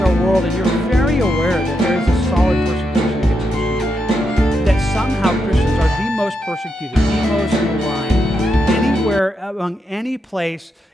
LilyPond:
<<
  \new Staff \with { instrumentName = "Fiddle" } { \time 4/4 \key d \major \tempo 4 = 104 a''4 r4 c'''8 g''16 a''16 g''16 f''16 a'16 c''16 | fis'4 r4 c'''8 f''16 a''16 f''16 f''16 a'16 c''16 | g'4 r8 a''4. g''8 fis''8 | fis''8 e''4 fis''4 a''4 fis''8 | }
  \new Staff \with { instrumentName = "Overdriven electric guitar" } { \time 4/4 \key d \major a,8 cis'8 e'8 b8 e'8 b8 cis'8 a8 | d8 d'8 a'8 fis'8 a'8 fis'8 d'8 d8 | g8 d'8 a'8 b8 r2 | <d a d' fis'>4 <d a d' fis'>16 <a d' fis'>16 <d a d' fis'>16 <a d' fis'>8 <a d' fis'>16 <d a d' fis'>8 <d a d' fis'>16 <a d' fis'>16 <d a d' fis'>16 <a d' fis'>16 | }
  \new Staff \with { instrumentName = "Steel-string acoustic guitar" } { \time 4/4 \key d \major <a, a b cis' e'>8 <b cis' e'>8 <a b cis' e'>8 <b cis' e'>8 <a, a b cis' e'>8 <b cis' e'>8 <a b cis' e'>8 <b cis' e'>8 | <d d' fis' a'>8 <d' fis' a'>8 <d d' fis' a'>8 <d' fis' a'>8 <d d' fis' a'>8 <d' fis' a'>8 <d d' fis' a'>8 <d' fis' a'>8 | <g b d' a'>8 <b d' a'>8 <g b d' a'>8 <b d' a'>8 r2 | <d fis a d' e'>8 <a d' e'>8 <fis a d' e'>8 <a d' e'>8 <d fis a d' e'>8 <a d' e'>8 <fis a d' e'>8 <a d' e'>8 | }
  \new Staff \with { instrumentName = "Fingered electric bass" } { \clef bass \time 4/4 \key d \major a,,4. fis,,2 e,8 | d,4. a,,2 d,8 | g,,4. e,,8 r2 | d,2 a,,8. d,4~ d,16 | }
  \new DrumStaff \with { instrumentName = "Drums" } \drummode { \time 4/4 <hh bd>8 hh16 hh16 <hh sn>8 <hh bd>16 hh16 hh8 hh16 hh16 <hh sn>8 <hh bd>16 hh16 | <hh bd>8 hh8 <hh sn>8 <hh bd>16 sn16 hh8 hh8 <hh sn>8 <hh bd>16 hh16 | <hh bd>8 hh16 hh16 <hh sn>8 <hh bd>16 hh16 <cymc bd>4 r4 | <cymc bd>8 hh16 hh16 <hh sn>8 hh16 hh16 <hh bd>8 hh16 bd16 <hh sn>16 hh16 hh16 hh16 | }
>>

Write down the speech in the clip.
our world, and you're very aware that there is a solid persecution against Christianity. That somehow Christians are the most persecuted, the most maligned, anywhere, among any place